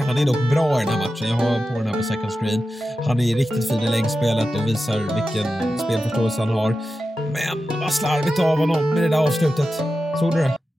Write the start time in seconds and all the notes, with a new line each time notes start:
Already playing: D3 B4
0.00 A4
0.17 D4 F#4
0.33 D3 A4
0.70 A4
0.84 E3 G4 A4
1.05 B4
1.22 B4 C#5
1.39 B3 G4 B4
1.75 C#5
1.93 A3 A4
2.28 A4
2.45 A3
2.81 E5
2.98 D3
3.33 B4
3.51 A3 A4
3.70 D4
3.78 B3
3.85 C#4 B4
4.03 D3 D4
4.39 D4 F#4
4.55 D3 A4
4.75 F#4
4.90 F#4 A4
5.08 E3 E4
5.27 F#4
5.43 G4 C#5
5.60 B3 F#4 B4
5.79 E4
5.95 D4 C#5
6.12 A3 C#4
6.47 A4
6.65 A3
7.00 E5
7.17 D3 A4
7.51 G4
7.69 D3 F#4
7.88 A4
8.04 D3 A4
8.23 B4
8.40 A4
8.57 D4
8.74 A4
8.92 A3
9.26 E3 G4 B4
9.44 F#4
9.61 E4 A4
9.79 E3 D4
10.14 E3
10.31 C#4
10.48 E5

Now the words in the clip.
Han är dock bra i den här matchen. Jag har på den här på second screen. Han är riktigt fin i längdspelet och visar vilken spelförståelse han har. Men vad slarvigt av honom med det där avslutet. Såg du det?